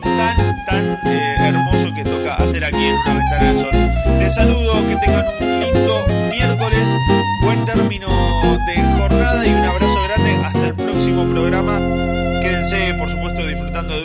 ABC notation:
X:1
M:4/4
L:1/8
Q:"Swing" 1/4=179
K:Fm
V:1 name="Violin"
b2 a2 a4- | a6 z2 | b2 a g2 f2 =e- | =e3 z2 g e ^d |
f c2 d e f2 b- | b6- b z | b2 a2 g f =e2 | a b _c' b3 z2 |
f8- | f8 |]
V:2 name="Steel-string acoustic guitar"
[F,CFA] z [F,CFA] z [F,CFA] z [F,CFA] z | [F,CFA] z [F,CFA] z [F,CFA] z [F,CFA] z | [D,A,CFA] z [D,A,CFA] z [D,A,CFA] z [D,A,CFA] z | [C,G,B,=EG] z [C,G,B,EG] z [C,G,B,EG] z [C,G,B,EG] z |
[F,CFA] z [F,CFA] z [F,CFA] z [F,CFA] z | [C,G,B,=EG] z [C,G,B,EG] z [C,G,B,EG] z [C,G,B,EG] z | [D,F,B,FG] z [D,F,B,FG] z [C,G,B,=EG] z [C,G,B,EG] [B,EG] | [D,A,_CFA] z [D,A,CFA] z [D,_F,B,D_G] z [D,F,B,DG] [B,DG] |
[F,CFA]8- | [F,CFA]8 |]
V:3 name="Steel-string acoustic guitar"
[F,CFA] z [F,CFA] z [F,CFA] z [F,CFA] z | [F,CFA] z [F,CFA] z [F,CFA] z [F,CFA] z | [D,A,CFA] z [D,A,CFA] z [D,A,CFA] z [D,A,CFA] z | [C,G,B,=EG] z [C,G,B,EG] z [C,G,B,EG] z [C,G,B,EG] z |
[F,CFA] z [F,CFA] z [F,CFA] z [F,CFA] z | [C,G,B,=EG] z [C,G,B,EG] z [C,G,B,EG] z [C,G,B,EG] z | [D,F,B,FG] z [D,F,B,FG] z [C,G,B,=EG] z [C,G,B,EG] z | [D,A,_CFA] z [D,A,CFA] z [_G,D_FB] z [G,DFB] z |
[F,CFA]8- | [F,CFA]8 |]
V:4 name="Upright bass" clef=bass
F,,2 G,, z A,, z B,,2 | C,2 A,,2 F,,2 E,,2 | D,,2 C,,2 A,,, z B,,,2 | C,,2 D,,2 ^D,,2 =E,, z |
F,,2 G,,2 A,, z B,,2 | C,2 G,,2 B,,2 A,, z | G,,,4 C,,4 | D,,4 _G,,4 |
F,,,8- | F,,,8 |]